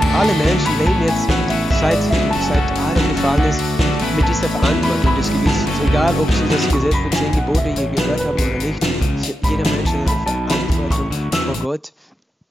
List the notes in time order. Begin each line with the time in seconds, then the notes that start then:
Already playing: A4 F#5
0.00 D2 D3 A3 D4 F#4 A4 D5 A5 D6, kick, crash
0.22 A5, open hi-hat
0.43 D3 A3 D4 F#4 A4 D5, kick, snare
0.64 A1 A2 E3 A3 B3 C#4 E4 B4 C#5 E5 B5, open hi-hat
0.85 A2 E3 A3 B3 C#4 E4 B4 C#5 A5, kick
1.08 G#5, open hi-hat
1.28 A1 A2 E3 A3 B3 C#4 E4 B4 C#5 F#5, kick, snare
1.49 A2 E3 A3 B3 C#4 E4 B4 C#5 E5, open hi-hat
1.70 G#1 G#2 E3 F#3 G#3 B3 F#4 G#4 E5 F#5, kick
1.74 E4
1.90 D5, open hi-hat
2.10 C#2 G#2 E3 F#3 G#3 B3 E4 F#4 G#4 E5, kick, snare
2.30 F#2 C#3 F#3 C#4 F#4 A5, open hi-hat
2.35 F#1 A3 A4 C#5 C#6
2.42 G#5
2.53 F#2 C#3 F#3 A3 C#4 F#4 A4 F#5, kick
2.75 open hi-hat
2.95 F#1 F#2 C#3 F#3 A3 C#4 F#4 A4, kick, snare
3.00 F#4
3.16 F#2 C#3 F#3 C#4 F#4 A4, open hi-hat
3.21 A3
3.37 D2 D3 A3 D4 F#4 A4 D5 F#5 D6, kick
3.59 open hi-hat
3.79 D3 A3 D4 F#4 A4, kick, snare
3.99 A1 A2 E3 A3 B3 C#4 E4 B4 C#5 E5 B5, open hi-hat
4.20 A2 E3 A3 B3 C#4 E4 B4 A5, kick
4.43 open hi-hat
4.62 E2 A2 E3 A3 B3 C#4 E4 B4, kick, snare
4.83 A2 E3 A3 B3 C#4 E4 B4 B5, open hi-hat
5.02 G#1 G#2 E3 F#3 B3 E4 G#4 F#5, kick
5.06 G#4 B5
5.24 open hi-hat
5.45 G#1 G#2 E3 F#3 B3 E4 G#4 A5, kick, snare
5.65 F#1 F#2 C#3 F#3 A3 C#4 A4 C#5 C#6, open hi-hat
5.70 A4
5.86 F#2 C#3 F#3 A3 C#4, kick
5.91 A4
6.08 open hi-hat
6.27 G#2 B2 F#3 B3 D#4 B4 D#5 D#6, kick, snare
6.32 F#4
6.48 F#2 B2 F#3 B3 D#4, snare
6.54 F#4
6.60 snare
6.69 E1 E2 C#6, kick, closed hi-hat
6.91 F#1 F#2 B5, kick, closed hi-hat
7.12 G#5, snare, closed hi-hat
7.33 B1 B2, kick, closed hi-hat
7.37 F#5
7.54 E1 E2 E5, kick, closed hi-hat
7.75 A1 A2 C#5, closed hi-hat
7.96 B1 B2 B4, snare, closed hi-hat
8.15 E2 A#4, closed hi-hat
8.19 E1 B4
8.37 G#1 G#2, kick, closed hi-hat
8.60 closed hi-hat
8.80 E1 E2, snare, closed hi-hat
8.92 snare
9.01 C#2 C#3, kick, closed hi-hat
9.22 muted clean electric guitar stroke, muted fingered electric bass stroke, closed hi-hat
9.43 G#1 G#2 B5, kick, closed hi-hat
9.64 snare, closed hi-hat
9.85 E2 E3 A5, kick, closed hi-hat
10.05 A1 A2 B5, kick, closed hi-hat
10.26 B1 B2 A5, closed hi-hat
10.49 B5, snare, closed hi-hat
10.68 E2 E3, kick, closed hi-hat
10.90 A1 A2 C#6, kick, closed hi-hat
11.11 D2 D3, closed hi-hat
11.32 E2 E3 E6, snare, closed hi-hat
11.53 A1 A2, closed hi-hat